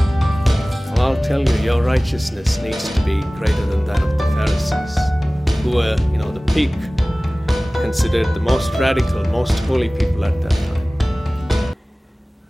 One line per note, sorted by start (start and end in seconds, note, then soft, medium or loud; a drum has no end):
0.00 0.92 G1 medium
0.00 0.92 G2 medium
0.00 0.18 G3 medium
0.00 0.19 D4 medium
0.00 0.68 G4 loud
0.00 0.19 B4 medium
0.00 0.20 D5 medium
0.00 0.67 D5 medium
0.00 0.70 G5 medium
0.00 0.20 D6 medium
0.00 0.46 E6 medium
0.08 0.20 G3 soft
0.08 0.21 B3 soft
0.08 0.21 D4 soft
0.08 0.21 G4 medium
0.20 0.43 G1 medium
0.20 0.96 G3 medium
0.20 0.46 G3 medium
0.20 0.46 B3 medium
0.20 0.96 D4 soft
0.20 0.46 D4 medium
0.20 0.47 G4 medium
0.20 0.97 B4 soft
0.20 0.97 D5 medium
0.20 0.96 D6 medium
0.20 floor tom medium
0.20 tambourine soft
0.46 0.89 G1 medium
0.46 0.59 G2 medium
0.46 0.59 D3 medium
0.46 0.59 G3 medium
0.46 0.59 B3 medium
0.46 0.58 D4 medium
0.46 0.58 G4 loud
0.46 0.97 E6 medium
0.46 kick loud
0.46 snare loud
0.46 tambourine medium
0.59 0.84 G3 soft
0.59 0.84 B3 medium
0.59 0.84 D4 medium
0.59 0.83 G4 medium
0.71 0.96 G5 medium
0.71 tambourine medium
0.84 0.96 G3 soft
0.84 0.97 B3 medium
0.84 0.97 D4 medium
0.84 0.96 G4 medium
0.96 1.07 G1 medium
0.96 1.22 G2 medium
0.96 1.22 D3 medium
0.96 1.21 G3 medium
0.96 1.21 B3 medium
0.96 1.22 D4 medium
0.96 1.22 G4 medium
0.96 kick medium
0.96 floor tom medium
1.21 1.98 D2 medium
1.21 1.47 G3 medium
1.21 1.47 B3 medium
1.21 1.47 D4 medium
1.21 1.48 G4 medium
1.47 1.84 G2 medium
1.47 1.85 D3 medium
1.47 1.85 G3 medium
1.47 1.84 B3 medium
1.47 1.84 D4 medium
1.47 1.83 G4 medium
1.47 kick medium
1.47 snare loud
1.72 floor tom medium
1.84 2.10 G3 soft
1.84 2.09 B3 soft
1.84 2.09 D4 medium
1.84 2.08 G4 medium
1.96 2.83 G1 medium
1.96 kick medium
1.96 floor tom medium
2.09 2.20 G3 soft
2.09 2.20 B3 soft
2.09 2.21 D4 soft
2.09 2.21 G4 soft
2.21 2.45 G3 medium
2.21 2.46 B3 medium
2.21 2.46 D4 medium
2.21 2.46 G4 medium
2.46 2.59 G2 medium
2.46 2.59 D3 medium
2.46 2.59 G3 medium
2.46 2.58 B3 medium
2.46 2.58 D4 medium
2.46 2.57 G4 medium
2.46 kick medium
2.46 snare soft
2.58 2.70 G3 soft
2.58 2.70 B3 soft
2.58 2.71 D4 soft
2.58 2.71 G4 soft
2.71 2.84 G3 medium
2.71 2.84 B3 medium
2.71 2.84 D4 medium
2.71 2.83 G4 medium
2.71 snare medium
2.84 2.98 G3 soft
2.84 2.97 B3 soft
2.84 2.97 D4 soft
2.84 2.97 G4 soft
2.84 snare medium
2.97 3.83 D2 medium
2.97 4.95 D3 medium
2.97 3.46 A4 medium
2.97 kick medium
2.97 floor tom medium
3.22 4.47 F#3 soft
3.22 floor tom medium
3.46 4.22 A3 soft
3.46 3.98 B4 medium
3.46 kick loud
3.46 snare medium
3.46 floor tom medium
3.72 5.74 F#4 soft
3.72 floor tom medium
3.95 4.84 D2 medium
3.95 4.19 C5 medium
3.95 kick medium
3.95 floor tom medium
3.99 4.95 D4 medium
4.20 4.72 A3 soft
4.20 4.71 D5 medium
4.20 floor tom medium
4.47 5.23 F#3 medium
4.47 kick medium
4.47 snare medium
4.47 floor tom medium
4.71 5.48 A3 soft
4.71 4.96 F#5 medium
4.71 floor tom medium
4.97 5.84 D2 medium
4.97 6.96 D3 medium
4.97 5.44 F#5 medium
4.97 kick medium
4.97 floor tom medium
5.22 6.47 F#3 medium
5.22 floor tom medium
5.47 6.23 A3 medium
5.47 kick loud
5.47 snare medium
5.47 floor tom medium
5.72 7.99 F#4 medium
5.72 floor tom medium
5.97 6.98 D2 medium
5.97 6.96 D4 soft
5.97 kick medium
5.97 floor tom medium
6.23 6.73 A3 soft
6.23 floor tom medium
6.48 6.98 F#3 medium
6.48 kick medium
6.48 snare medium
6.48 floor tom medium
6.73 6.99 A3 medium
6.73 floor tom medium
6.98 7.85 E2 medium
6.98 8.99 E3 medium
6.98 7.51 A4 medium
6.98 kick medium
6.98 floor tom medium
7.24 8.49 E4 medium
7.24 floor tom medium
7.48 7.74 G4 medium
7.48 7.74 B4 medium
7.48 kick medium
7.48 snare medium
7.48 floor tom medium
7.74 8.24 G4 medium
7.74 8.00 B4 medium
7.74 floor tom medium
7.99 8.86 E2 medium
7.99 9.76 B4 medium
7.99 8.24 C5 medium
7.99 kick medium
7.99 floor tom medium
8.24 8.75 G4 soft
8.24 8.48 B4 medium
8.24 floor tom medium
8.48 8.97 E4 medium
8.48 8.74 D5 medium
8.48 kick medium
8.48 snare medium
8.48 floor tom medium
8.74 8.98 G4 medium
8.74 8.98 E5 medium
8.74 floor tom medium
8.99 9.86 E2 medium
8.99 11.01 E3 medium
8.99 9.46 D5 medium
8.99 kick medium
8.99 floor tom medium
9.25 10.49 E4 medium
9.25 floor tom medium
9.50 10.25 G4 medium
9.50 kick medium
9.50 snare loud
9.50 floor tom medium
9.75 10.00 B4 medium
9.75 floor tom medium
10.00 11.01 E2 medium
10.00 10.98 B4 medium
10.00 kick medium
10.00 floor tom medium
10.25 10.75 G4 soft
10.25 floor tom medium
10.50 10.98 E4 soft
10.50 kick medium
10.50 snare medium
10.50 floor tom medium
10.75 10.98 G4 medium
10.75 floor tom medium
11.00 11.73 B1 medium
11.00 11.25 B2 medium
11.00 11.24 F#3 medium
11.00 11.25 B3 medium
11.00 11.26 D4 medium
11.00 11.26 F#4 medium
11.00 11.47 A4 medium
11.00 kick medium
11.00 floor tom medium
11.26 11.38 F#3 medium
11.26 11.38 B3 soft
11.26 11.38 D4 medium
11.26 11.36 F#4 medium
11.26 floor tom medium
11.38 11.50 B3 soft
11.38 11.50 D4 soft
11.38 11.51 F#4 medium
11.50 11.73 B2 medium
11.50 11.73 F#3 medium
11.50 11.73 B3 medium
11.50 11.73 D4 medium
11.50 11.73 F#4 medium
11.50 11.73 B4 medium
11.50 kick medium
11.50 snare medium
11.50 floor tom medium